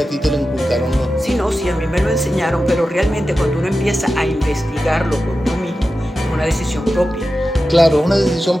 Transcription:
Already playing: clean electric guitar C3 G3 E4, soft synth lead D5
0.23 analog synth bass C2, kick, closed hi-hat
0.57 analog synth bass E2, clean electric guitar C3 G3 E4, soft synth lead C5, closed hi-hat
0.92 analog synth bass D2, kick, closed hi-hat
1.28 analog synth bass C2, soft synth lead G4, snare, closed hi-hat
1.61 analog synth bass B1, clean electric guitar G3 B3 E4, soft synth lead B4, closed hi-hat
1.97 analog synth bass D2, clean electric guitar D3 F3 C4 E4, soft synth lead C5, kick, closed hi-hat
2.32 soft synth lead C5, closed hi-hat
2.50 analog synth bass C2
2.67 clean electric guitar D3 F3 C4 E4, snare, closed hi-hat
3.02 analog synth bass D2, soft synth lead A4, kick, closed hi-hat
3.36 analog synth bass C2, clean electric guitar D3 F3 C4 E4, soft synth lead A4, kick, closed hi-hat
3.71 analog synth bass C2, soft synth lead G4, closed hi-hat
4.07 analog synth bass B1, soft synth lead G4, snare, closed hi-hat
4.41 analog synth bass A1, clean electric guitar C4 G4 B4, kick, snare, closed hi-hat
4.76 analog synth bass A1, clean electric guitar A3 C4 G4 B4, closed hi-hat
5.11 closed hi-hat
5.29 analog synth bass B1
5.45 clean electric guitar A3 C4 G4 B4, snare, closed hi-hat
5.81 analog synth bass A1, kick, closed hi-hat
6.16 analog synth bass C2, clean electric guitar A3 C4 G4 B4, closed hi-hat
6.50 analog synth bass B1, kick, closed hi-hat
6.86 analog synth bass A1, soft synth lead A4, snare, closed hi-hat
7.20 analog synth bass G1, clean electric guitar C4 G4, soft synth lead C5, closed hi-hat
7.54 analog synth bass D2, clean electric guitar D3 F3 C4 E4, soft synth lead B4, kick, closed hi-hat
7.90 closed hi-hat
8.08 analog synth bass C2
8.26 snare, closed hi-hat

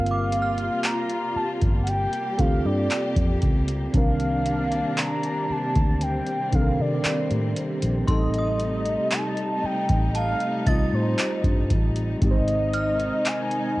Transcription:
Already playing: fingered electric bass G1, string section C3 G3 A#3 F4, tine electric piano A#3 C4 F4 A#4, synth bell A#4, soft synth lead F5
0.06 closed hi-hat
0.11 synth bell D6
0.32 closed hi-hat
0.42 synth bell F6
0.58 closed hi-hat
0.84 soft synth lead A#5, clap, closed hi-hat
1.10 closed hi-hat
1.36 soft synth lead A5, muted fingered electric bass stroke
1.61 fingered electric bass G1, kick, closed hi-hat
1.82 soft synth lead F#5
1.87 string section G4, soft synth lead G5, closed hi-hat
2.13 closed hi-hat
2.38 fingered electric bass D2, tine electric piano C4 F4 G4 A4, soft synth lead F5, kick, closed hi-hat
2.65 fingered electric bass G2, soft synth lead D5
2.91 clap, closed hi-hat
3.16 fingered electric bass F2, kick, closed hi-hat
3.42 fingered electric bass C#2, kick, closed hi-hat
3.68 closed hi-hat
3.93 fingered electric bass C2, tine electric piano D#3 C4 D4 A#4, string section G3 D4, soft synth lead F5, kick, closed hi-hat
4.20 closed hi-hat
4.46 closed hi-hat
4.72 closed hi-hat
4.98 soft synth lead A#5, clap, closed hi-hat
5.23 closed hi-hat
5.50 soft synth lead A5, muted fingered electric bass stroke
5.75 fingered electric bass D2, kick, closed hi-hat
6.01 string section C4, soft synth lead G5, closed hi-hat
6.27 closed hi-hat
6.51 fingered electric bass C2, tine electric piano D#3 C4 D4 A4, soft synth lead F5, kick, closed hi-hat
6.62 tine electric piano A#4
6.79 fingered electric bass C3, soft synth lead D5
7.04 muted fingered electric bass stroke, clap, closed hi-hat
7.31 fingered electric bass A2, closed hi-hat
7.56 closed hi-hat
7.82 fingered electric bass A#1, closed hi-hat
8.07 fingered electric bass A1, tine electric piano G3 C4 D#4 A4, string section G3 A3 D#4, soft synth lead D#5, synth bell C6, kick, closed hi-hat
8.34 closed hi-hat
8.39 synth bell D#6
8.60 closed hi-hat
8.86 closed hi-hat
9.11 soft synth lead A5, clap, closed hi-hat
9.37 closed hi-hat
9.64 soft synth lead G5, muted fingered electric bass stroke
9.89 fingered electric bass A1, kick, closed hi-hat
10.15 soft synth lead F5, synth bell A5, closed hi-hat
10.40 closed hi-hat
10.66 fingered electric bass C2, tine electric piano G3 C4 D#4 F4, soft synth lead D#5, synth bell A6, kick, closed hi-hat
10.93 fingered electric bass A2, soft synth lead C5
11.19 clap, closed hi-hat
11.44 fingered electric bass G2, kick, closed hi-hat
11.70 fingered electric bass A1, kick, closed hi-hat
11.96 closed hi-hat
12.21 fingered electric bass G#1, string section D#3 G#3 D#4, tine electric piano G#3 C4 D#4 G4, soft synth lead D#5, kick, closed hi-hat
12.31 tine electric piano C5
12.48 closed hi-hat
12.73 synth bell F6, closed hi-hat
13.00 closed hi-hat
13.25 soft synth lead G#5, clap, closed hi-hat
13.51 closed hi-hat

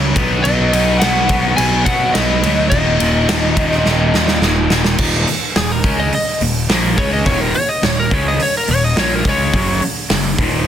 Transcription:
Already playing: picked electric bass C#2, distorted electric guitar F#2 C#3 F#3, overdriven electric guitar F#2 C#3 F#3
0.16 picked electric bass B1, distorted electric guitar B2 F#3 B3, kick, ride
0.43 picked electric bass B1, distorted electric guitar B2 F#3 B3, lead electric guitar D#4 D#5, ride
0.73 picked electric bass B1, distorted electric guitar B2 F#3 B3, ride
0.98 distorted electric guitar B2 F#3, lead electric guitar F#4 F#5, snare, ride
1.02 picked electric bass B1, distorted electric guitar B3
1.29 distorted electric guitar B2 F#3 B3, kick, ride
1.56 picked electric bass B1, distorted electric guitar B2 F#3 B3, lead electric guitar G#4 G#5, ride
1.84 picked electric bass B2, distorted electric guitar B2 F#3 B3, lead electric guitar F#4 F#5, kick, ride
2.12 picked electric bass B1, distorted electric guitar B2 F#3 B3, lead electric guitar D#4 D#5, snare, ride
2.43 picked electric bass D2, distorted electric guitar B2 F#3 B3, ride
2.69 picked electric bass D#1, distorted electric guitar D#2 A#2, lead electric guitar D#4 D#5, kick, ride
2.73 distorted electric guitar D#3
3.00 picked electric bass D#1, distorted electric guitar D#2 A#2 D#3, ride
3.29 distorted electric guitar D#2 A#2 D#3, snare, ride
3.57 distorted electric guitar D#2 A#2 D#3, kick, ride
3.71 snare
3.85 picked electric bass D#1, distorted electric guitar D#2 A#2 D#3, snare
4.13 picked electric bass D#2, distorted electric guitar D#2 A#2 D#3, snare
4.28 snare
4.42 picked electric bass D#1, distorted electric guitar D#2 A#2 D#3, snare
4.70 picked electric bass D#1, distorted electric guitar D#2 A#2 D#3, snare
4.84 snare
4.98 distorted electric guitar D#2 A#2 D#3, kick, crash
5.27 muted picked electric bass stroke, muted distorted electric guitar stroke, muted overdriven electric guitar stroke, open hi-hat
5.56 picked electric bass D#1, distorted electric guitar D#2 A#2, lead electric guitar G#4, snare, open hi-hat
5.72 lead electric guitar A#4
5.84 picked electric bass C#2, distorted electric guitar C#3 G#3 C#4, kick, open hi-hat
6.00 lead electric guitar D#5
6.12 lead electric guitar D#5, muted distorted electric guitar stroke, muted overdriven electric guitar stroke, muted picked electric bass stroke, open hi-hat
6.41 picked electric bass D#1, distorted electric guitar D#2 A#2, open hi-hat
6.69 picked electric bass A#1, distorted electric guitar A#2 F3 A#3, snare, open hi-hat
6.98 distorted electric guitar C#3 G#3 C#4, lead electric guitar C#5, kick
7.13 lead electric guitar D#5
7.26 picked electric bass D#1, distorted electric guitar D#2 A#2 D#3, lead electric guitar C#5, kick, open hi-hat
7.41 lead electric guitar A#4
7.54 lead electric guitar C#5, muted overdriven electric guitar stroke, muted distorted electric guitar stroke, muted picked electric bass stroke, open hi-hat
7.69 lead electric guitar D#5
7.83 picked electric bass D#1, distorted electric guitar D#2 A#2, lead electric guitar C#5, snare, open hi-hat
8.00 lead electric guitar A#4
8.11 picked electric bass C#2, distorted electric guitar C#3 G#3 C#4, lead electric guitar C#5, kick, open hi-hat
8.28 lead electric guitar D#5
8.39 lead electric guitar C#5, muted picked electric bass stroke, muted overdriven electric guitar stroke, muted distorted electric guitar stroke, open hi-hat
8.57 lead electric guitar A#4
8.67 picked electric bass D#1, distorted electric guitar D#2 A#2, lead electric guitar C#5, open hi-hat
8.84 lead electric guitar D#5
8.97 picked electric bass A#1, distorted electric guitar A#2 F3 A#3, lead electric guitar C#5, snare, open hi-hat
9.15 lead electric guitar A#4
9.25 picked electric bass C#2, distorted electric guitar C#3 G#3 C#4, lead electric guitar C#5, kick, open hi-hat
9.53 picked electric bass F#1, distorted electric guitar F#2 C#3 F#3, kick, open hi-hat
9.82 muted overdriven electric guitar stroke, muted picked electric bass stroke, muted distorted electric guitar stroke, open hi-hat
10.10 picked electric bass F#1, distorted electric guitar F#2 C#3, snare, open hi-hat
10.38 picked electric bass D#1, distorted electric guitar D#2 A#2 D#3, kick, open hi-hat

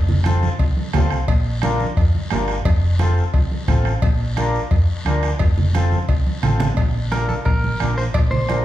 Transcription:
Already playing: fingered electric bass F1
0.09 low conga
0.24 accordion C4 F4 A4, bombo rim, high conga, short guiro
0.43 high conga, short guiro
0.59 fingered electric bass C2, bombo low, cowbell, high conga, long guiro
0.77 high conga
0.93 fingered electric bass D2, accordion C4 F4 A4, bombo low, bombo rim, high conga, low conga, low timbale, short guiro
1.10 fingered electric bass C2, bombo rim, short guiro
1.28 fingered electric bass A#1, bombo low, cowbell, high conga, long guiro
1.62 accordion D4 F4 A#4, bombo rim, high conga, short guiro
1.80 high conga, short guiro
1.97 fingered electric bass F2, bombo low, cowbell, high conga, long guiro
2.15 high conga
2.30 fingered electric bass G1, accordion D4 F4 A#4, bombo rim, high conga, low timbale, short guiro
2.48 bombo rim, short guiro
2.65 fingered electric bass F1, bombo low, cowbell, long guiro
2.99 accordion C4 F4 A4, bombo rim, high conga, short guiro
3.17 short guiro
3.34 fingered electric bass C2, bombo low, cowbell, high conga, long guiro
3.51 high conga
3.68 fingered electric bass A1, accordion C4 F4 A4, bombo low, bombo rim, high conga, low conga, short guiro
3.85 bombo rim, short guiro
4.02 fingered electric bass A#1, bombo low, cowbell, long guiro
4.37 accordion D4 F4 A#4, bombo rim, high conga, short guiro
4.54 short guiro
4.71 fingered electric bass F2, bombo low, cowbell, high conga, long guiro
5.05 fingered electric bass D2, accordion D4 F4 A#4, bombo rim, high conga, short guiro
5.23 bombo rim, short guiro
5.39 fingered electric bass F1, bombo low, cowbell, high conga, long guiro
5.58 low conga
5.74 accordion C4 F4 A4, bombo rim, high conga, short guiro
5.92 high conga, short guiro
6.09 fingered electric bass C2, bombo low, cowbell, high conga, long guiro
6.27 high conga
6.42 fingered electric bass A1, accordion C4 F4 A4, bombo rim, low conga, short guiro
6.60 bombo rim, low conga, short guiro
6.77 fingered electric bass A#1, bombo low, cowbell, high conga, long guiro
7.12 accordion D4 F4 A#4, clean electric guitar A#4, bombo rim, high conga, short guiro
7.29 clean electric guitar A4, high conga, short guiro
7.45 fingered electric bass A#1, clean electric guitar A#4, bombo low, cowbell, high conga, long guiro
7.64 high conga
7.80 fingered electric bass A#1, accordion D4 F4 A#4, bombo rim, high conga, short guiro
7.98 clean electric guitar C5, short guiro
8.14 fingered electric bass A#1, clean electric guitar D5, bombo low, cowbell, high conga
8.31 clean electric guitar C5, low conga
8.48 accordion D4 F4 A#4, bombo rim, high conga, short guiro

